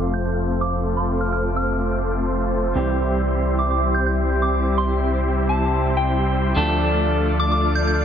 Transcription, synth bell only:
0.14 G6
0.26 G6
0.61 D6
0.97 C6
1.21 F6
1.33 F6
1.56 F6
3.59 D6
3.71 D6
3.94 G6
4.06 G6
4.42 D6
4.78 C6
5.49 A5
5.97 G5
7.40 D6
7.52 D6
7.75 G6
7.87 G6

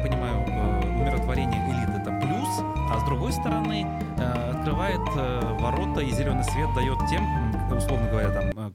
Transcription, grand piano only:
0.11 F#3 F#4 F#5
0.28 B3 B4 B5
0.63 F3 F4 F5
1.00 A3 A4 A5
1.35 A#3 A#4 A#5
1.70 F4 F5 F6
2.05 D#4 D#5 D#6
2.23 F#3 F#4 F#5
2.58 D#4 D#5 D#6
2.94 F3 F4 F5
3.10 B3 B4 B5
3.46 D#3 D#4 D#5
3.83 G3 G4 G5
4.17 A#3 A#4 A#5
4.53 D#4 D#5 D#6
4.88 A3 A4 A5
5.06 D#3 D#4 D#5
5.41 A3 A4 A5
5.76 D3 D4 D5
5.94 A3 A4 A5
6.29 G3 G4 G5
6.64 A#3 A#4 A#5
6.99 D4 D5 D6
7.35 G4 G5 G6
7.71 D4 D5 D6
7.89 G3 G4 G5
8.24 D4 D5 D6

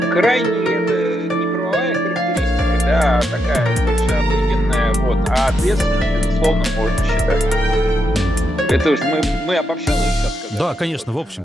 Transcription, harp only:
Already playing: G4 E5
0.02 D5
0.23 A#4
0.44 A4
0.66 A#4
0.87 A4
1.30 D5
1.73 C#5
1.94 D5
2.16 F5
2.37 C#5
2.59 D5
3.01 D5
3.23 C#5
3.44 D5
3.66 A#4
3.87 A4
4.09 A#4
4.30 A4
4.73 G4
5.80 D5
6.01 E5
6.44 E5
6.66 C#5
6.87 D5
7.09 A#4
7.30 A4
7.51 A#4
7.73 A4
8.16 D5
8.58 C#5
8.80 D5
9.01 F5
9.23 F5
9.87 F5

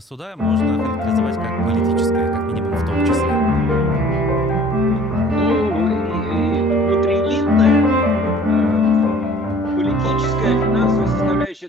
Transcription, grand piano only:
0.40 F2
0.59 A3
0.79 C5
0.99 F5
1.17 A4
1.37 F4
1.58 F2
1.77 G3
1.96 A#4
2.15 G5
2.33 G4
2.53 G3
2.72 E2
2.91 G3
3.10 C5
3.29 G5
3.48 D2
3.69 F4 A#4
3.90 C2
4.09 G3
4.29 C5
4.49 G5
4.71 G4
4.90 G3
5.11 F2
5.31 A3
5.50 C5
5.70 F5
5.90 A4
6.10 F4
6.30 F2
6.51 G3
6.70 D5
6.88 G4
7.07 D5
7.26 D4
7.46 F2
7.65 A3
7.83 C5
8.03 D5
8.23 A4
8.42 D4
8.63 G2
8.84 C4
9.03 C5
9.23 E5
9.44 G2
9.65 D4 D5
9.85 C2
10.04 G3 E4 C5
10.43 G3 E4 C5
10.82 G3 E4 C5
11.00 B1
11.18 G3 D4 D5

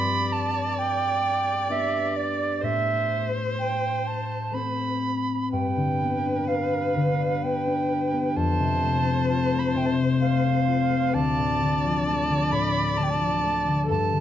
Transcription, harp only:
Already playing: G2 C4 F4 A4
1.70 B3 D4 G4
2.63 A2
4.51 A3 C4
4.56 A4
5.53 G2
5.77 D3
6.01 B3
6.25 D4
6.49 G4
6.72 B3
6.96 D3
7.20 D5
7.43 B3
7.67 D4
7.90 G4
8.13 B3
8.36 F2
8.59 C3
8.82 A3
9.06 C4
9.29 F4
9.53 A3
9.75 C3
9.98 C5
10.22 A3
10.45 C4
10.68 F4
10.89 A3
11.14 D2
11.38 A2
11.61 D3
11.85 F3
12.07 A3
12.30 D3
12.52 A2
12.98 D3
13.19 F3
13.43 A3
13.68 D3
13.89 G2
14.12 D3

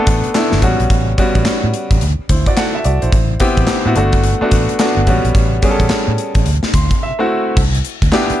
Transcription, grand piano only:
Already playing: A3 B3 D4 F#4 A4
0.34 A3 B3 D4 E4
0.62 G3 B3 C#4 F#4
1.18 G3 B3 C#4 F#4
2.30 E4 C5
2.47 F#4 D5
2.57 A4 F#5
2.75 E5
2.85 F#4 D5
3.02 E4 C5
3.40 B3 C4 E4 G4
3.85 B3 C4 E4 F#4
3.96 A3 B3 D4 F#4
4.41 A3 B3 D4 F#4
4.79 A3 B3 D4 F#4
5.07 G3 B3 C#4 F#4
5.63 G3 B3 C#4 G#4
5.71 A4
6.75 C6
7.03 E5
7.19 A3 C4 E4 F#4
8.13 B3 D4 E4 G4

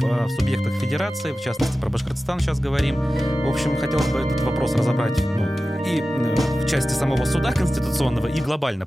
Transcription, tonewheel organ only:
0.01 A#4
0.41 C5
0.80 C5
2.78 D#3 A#3 D4
3.16 B4
3.22 C5
4.99 A#4
5.38 G4
5.79 A#4
6.20 A#4
6.77 G4
7.55 D#3 A#3 D4

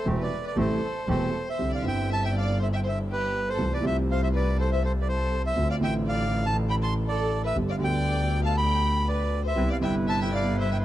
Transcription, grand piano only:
0.05 E1 E2 C3 G3 A3 E4
0.56 A1 A2 C3 G3 A3 E4
1.08 E1 E2 C3 G3 A3 E4
1.59 C2 C3 D3 G3 C4 E4
1.82 G1 G2 D3 G3 C4
1.86 E4
3.58 C2 C3 E3 A3 C4 F4
3.81 C2 C3 A3 C4 E4
3.85 F4
5.56 D2 D3 A3 C4 F4
5.79 A1 A2 D3 A3 C4 F4
7.55 G1 G2 D3 G3 B3 G4
7.78 D2 D3 G3 B3 G4
9.55 C2 C3 G3 B3 E4
9.79 G1 G2 C3 G3 B3 E4

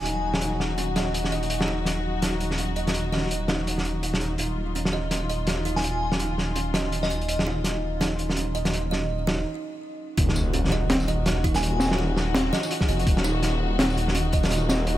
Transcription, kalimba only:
Already playing: D#4
0.41 D#4
0.78 C#4
0.96 D#5
1.32 D#5
1.68 D#4
2.22 D#4
2.59 C#4
2.77 D#5
3.12 D#5
3.49 D#4
4.03 D#4
4.39 D#4
4.75 C#4
4.93 D#5
5.29 D#5
5.65 D#4
6.19 D#4
6.56 C#4
6.74 D#5
7.10 D#5
7.47 D#4
8.01 D#4
8.37 C#4
8.55 D#5
8.91 D#5
9.27 D#4
10.17 D#4
10.53 C#4
10.72 D#5
11.08 D#5
11.44 D#4
11.99 D#4
12.35 C#4
12.53 D#5
12.89 D#5
13.25 D#4
13.79 D#4
14.15 C#4
14.33 D#5
14.70 D#5

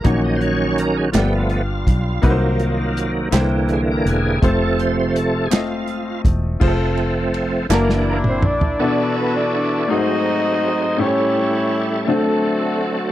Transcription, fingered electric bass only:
0.05 A#1
1.14 G1
1.86 B1
2.23 C2
3.33 C2
4.05 E1
4.42 F1
6.25 E1
6.61 F1
7.70 F#1
8.43 A#1

